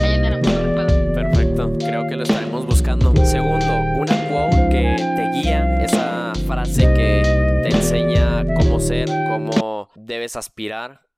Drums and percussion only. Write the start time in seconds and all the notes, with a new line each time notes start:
0.44 snare, closed hi-hat
0.88 kick, closed hi-hat
1.33 kick, closed hi-hat
1.80 closed hi-hat
2.25 closed hi-hat
2.29 snare
2.71 kick, closed hi-hat
3.01 kick, closed hi-hat
3.16 kick, closed hi-hat
3.61 closed hi-hat
4.07 snare, closed hi-hat
4.52 kick, closed hi-hat
4.98 closed hi-hat
5.43 closed hi-hat
5.88 closed hi-hat
5.93 snare
6.34 closed hi-hat
6.65 closed hi-hat
6.80 kick, closed hi-hat
7.24 closed hi-hat
7.71 snare, closed hi-hat
8.15 kick, closed hi-hat
8.60 kick, closed hi-hat
9.07 closed hi-hat
9.52 closed hi-hat
9.56 snare